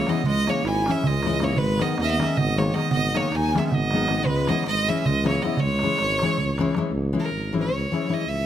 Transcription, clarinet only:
0, 0, Header, 1, 2, 480
1, 0, Start_track
1, 0, Key_signature, 4, "minor"
1, 0, Tempo, 383142
1, 302, Time_signature, 7, 3, 24, 8
1, 10594, End_track
2, 0, Start_track
2, 0, Title_t, "Clarinet"
2, 0, Program_c, 0, 71
2, 0, Note_on_c, 0, 58, 77
2, 122, Note_on_c, 0, 59, 69
2, 141, Note_off_c, 0, 58, 0
2, 311, Note_off_c, 0, 59, 0
2, 318, Note_on_c, 0, 56, 94
2, 595, Note_on_c, 0, 58, 76
2, 613, Note_off_c, 0, 56, 0
2, 817, Note_on_c, 0, 64, 85
2, 836, Note_off_c, 0, 58, 0
2, 1102, Note_on_c, 0, 61, 69
2, 1121, Note_off_c, 0, 64, 0
2, 1322, Note_on_c, 0, 56, 75
2, 1341, Note_off_c, 0, 61, 0
2, 1776, Note_on_c, 0, 58, 65
2, 1795, Note_off_c, 0, 56, 0
2, 1974, Note_on_c, 0, 56, 82
2, 1993, Note_off_c, 0, 58, 0
2, 2276, Note_on_c, 0, 59, 74
2, 2295, Note_off_c, 0, 56, 0
2, 2466, Note_off_c, 0, 59, 0
2, 2473, Note_on_c, 0, 59, 78
2, 2537, Note_on_c, 0, 61, 52
2, 2556, Note_off_c, 0, 59, 0
2, 2608, Note_on_c, 0, 59, 83
2, 2627, Note_off_c, 0, 61, 0
2, 2740, Note_on_c, 0, 61, 68
2, 2759, Note_off_c, 0, 59, 0
2, 2980, Note_on_c, 0, 59, 76
2, 2998, Note_off_c, 0, 61, 0
2, 3219, Note_on_c, 0, 58, 73
2, 3238, Note_off_c, 0, 59, 0
2, 3441, Note_on_c, 0, 59, 64
2, 3460, Note_off_c, 0, 58, 0
2, 3627, Note_off_c, 0, 59, 0
2, 3634, Note_on_c, 0, 59, 81
2, 3944, Note_on_c, 0, 58, 68
2, 3963, Note_off_c, 0, 59, 0
2, 4161, Note_on_c, 0, 63, 67
2, 4180, Note_off_c, 0, 58, 0
2, 4431, Note_on_c, 0, 61, 53
2, 4449, Note_off_c, 0, 63, 0
2, 4565, Note_off_c, 0, 61, 0
2, 4573, Note_on_c, 0, 61, 61
2, 4641, Note_on_c, 0, 59, 81
2, 4659, Note_off_c, 0, 61, 0
2, 5328, Note_on_c, 0, 56, 86
2, 5346, Note_off_c, 0, 59, 0
2, 5625, Note_on_c, 0, 59, 74
2, 5644, Note_off_c, 0, 56, 0
2, 5847, Note_off_c, 0, 59, 0
2, 5863, Note_on_c, 0, 56, 70
2, 6146, Note_on_c, 0, 61, 70
2, 6165, Note_off_c, 0, 56, 0
2, 6335, Note_on_c, 0, 56, 84
2, 6353, Note_off_c, 0, 61, 0
2, 6594, Note_off_c, 0, 56, 0
2, 6601, Note_on_c, 0, 58, 60
2, 6803, Note_on_c, 0, 59, 67
2, 6821, Note_off_c, 0, 58, 0
2, 7041, Note_on_c, 0, 56, 69
2, 7059, Note_off_c, 0, 59, 0
2, 8499, Note_off_c, 0, 56, 0
2, 10594, End_track
0, 0, End_of_file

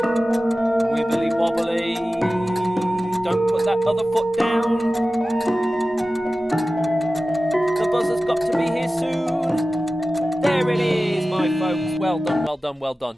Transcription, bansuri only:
0, 0, Header, 1, 2, 480
1, 0, Start_track
1, 0, Tempo, 1088929
1, 14, Time_signature, 4, 2, 24, 8
1, 2413, Tempo, 1036269
1, 3373, Tempo, 972447
1, 4813, Tempo, 914634
1, 5864, End_track
2, 0, Start_track
2, 0, Title_t, "Bansuri"
2, 0, Program_c, 0, 73
2, 0, Note_on_c, 0, 71, 94
2, 147, Note_off_c, 0, 71, 0
2, 147, Note_on_c, 0, 71, 51
2, 179, Note_on_c, 0, 70, 82
2, 186, Note_off_c, 0, 71, 0
2, 1009, Note_off_c, 0, 70, 0
2, 2104, Note_on_c, 0, 75, 76
2, 2219, Note_on_c, 0, 78, 81
2, 2225, Note_off_c, 0, 75, 0
2, 2335, Note_on_c, 0, 82, 102
2, 2341, Note_off_c, 0, 78, 0
2, 2651, Note_on_c, 0, 78, 75
2, 2657, Note_off_c, 0, 82, 0
2, 2980, Note_on_c, 0, 76, 81
2, 2987, Note_off_c, 0, 78, 0
2, 3179, Note_off_c, 0, 76, 0
2, 3179, Note_on_c, 0, 76, 78
2, 3195, Note_on_c, 0, 75, 85
2, 3199, Note_off_c, 0, 76, 0
2, 4145, Note_off_c, 0, 75, 0
2, 5864, End_track
0, 0, End_of_file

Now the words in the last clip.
Wibbly wobbly. Don't put that other foot down. The buzzer's got to be here soon. There it is, my folks. Well done, well done, well done.